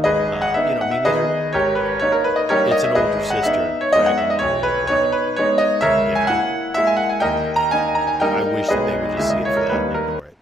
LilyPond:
<<
  \new Staff \with { instrumentName = "Grand piano" } { \time 3/4 \key gis \minor \tempo 4 = 124 <gis' b' dis''>8. fis''16 e''8 fis''16 e''16 <gis' b' dis''>4 | <g' ais' cis''>8 b'8 cis''16 ais'16 b'16 dis''16 <g' ais' cis''>8 dis''16 e''16 | <gis' b' dis''>8. fis''16 e''8. cis''16 dis''16 fis''16 e''16 dis''16 | cis''8 b'8 cis''8 b'8 cis''8 dis''8 |
<ais' cis'' e''>8. gis''16 fis''4 e''16 gis''16 fis''16 gis''16 | <ais' dis'' g''>8. ais''16 gis''8 ais''16 gis''16 <ais' dis'' g''>4 | <gis' b' dis''>4 e''16 dis''16 cis''16 ais'16 b'8 ais'8 | }
  \new Staff \with { instrumentName = "Grand piano" } { \time 3/4 \key gis \minor gis,,4 <b dis'>4 <dis b dis'>4 | gis,,4 <ais dis'>4 <g ais dis'>4 | gis,,4 <b dis'>4 <gis b dis'>4 | b,,4 <b dis'>4 <gis b dis'>4 |
cis,4 <ais e'>4 <gis ais e'>4 | dis,4 <ais dis'>4 <g ais dis'>4 | <b,, gis b dis'>4 <cis, gis ais e'>4 <dis, g ais dis'>4 | }
>>